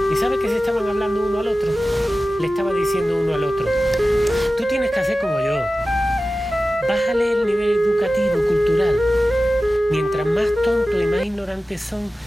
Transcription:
clarinet
Already playing: G4
0.47 A#4
0.80 G4
1.44 G#4
1.76 A#4
2.08 G4
2.39 F4
2.70 G4
3.01 G#4
3.34 G4
3.66 C5
3.99 G#4
4.30 A#4
4.62 C5
4.92 C#5
5.24 D#5
5.55 E5
5.87 G5
6.18 F5
6.52 E5
6.83 C5
7.14 A#4
7.44 G#4
8.06 C5
8.35 G#4
8.99 A#4
9.31 C5
9.62 G#4
9.94 G4
10.25 G#4
10.56 A#4
10.87 G#4
11.19 C5

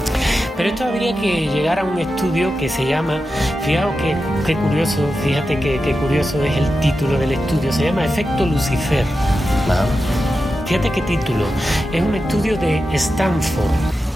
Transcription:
pipe organ
Already playing: A4
0.08 C4
0.24 A#3 A#4
0.39 C5
0.55 A3 D5
0.85 G3 D#5
1.16 D5
1.45 C4 C5
1.61 D#4
1.76 D4 G4
1.91 C4
2.07 A4
2.37 C5
2.68 A#3 A#4
2.84 C4
2.99 D4
3.14 D#4
3.29 C2 C3 G4 D#5
3.45 F5
3.60 D2 D3 D#5
3.75 D5
3.90 D#2 D#3 C5
4.06 F2 F3
4.21 G2 G3 A#4
4.52 G#2 G#3 G#4
4.83 G2 G3
5.13 F2 F3 D5
5.29 F5
5.44 C2 C3 D#5
5.60 D5
5.75 D2 D3 F4
6.06 F2 F3
6.37 D#2 D#3 D#4 C5
6.54 D5
6.69 D#5
6.85 F5
7.00 G2 G3 D4 A#4
7.16 C4
7.32 F2 F3 A#3 C5
7.47 G#3
7.62 D#2 D#3 A#3 D5
7.79 D#5
7.94 D2 D3 F5
8.24 C2 C3 C4 G5
8.55 D4 F5
8.69 D#4
8.85 F1 F2 D4 G#5
9.15 G1 G2 G5
9.45 G#1 G#2 C4 F5
9.60 A#1 A#2
9.76 C2 C3 A#3 D#5
10.06 D2 D3 B3 D5
10.21 C4
10.36 C2 C3 D4
10.51 D#4
10.67 G#1 G#2 F4 C5
10.83 G4
10.99 A#1 A#2 G#4
11.14 G4
11.29 C2 C3 F4 G#4
11.45 C#2 C#3
11.61 D#2 D#3 D#4
11.92 F2 F3 C#4
12.22 D#2 D#3 C4
12.38 A#3
12.54 D#2 D#3 C4 G4
12.85 A#3
13.01 G#3
13.17 A#3
13.47 C4
13.63 C#4
13.79 D#4

